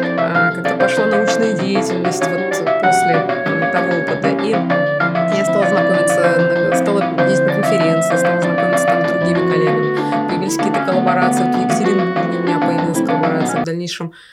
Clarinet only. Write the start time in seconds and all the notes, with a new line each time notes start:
0.03 D5
0.18 E5
0.35 F5
0.65 D5
0.79 C5
2.20 C#5
2.51 D5
2.66 E5
2.83 F#5
3.13 D5
3.28 C#5
4.70 D5
5.00 F5
5.14 E5
5.61 D5
6.23 C5
7.18 C5
7.49 D5
7.64 E5
8.12 C5
8.44 D5
9.37 F#4
9.99 D4
10.47 E4
10.61 D4
10.76 C#4
10.93 B3
11.85 F#4
12.47 D4
12.95 E4
13.10 D4
13.25 C4
13.42 B3
13.48 C#4
13.56 B3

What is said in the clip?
а, как-то пошла научная деятельность вот после того опыта. И я стала знакомиться, стала ездить на конференции, стала знакомиться там с другими коллегами. Появились какие-то коллаборации. Вот в Екатеринбурге у меня появилась коллаборация. В дальнейшем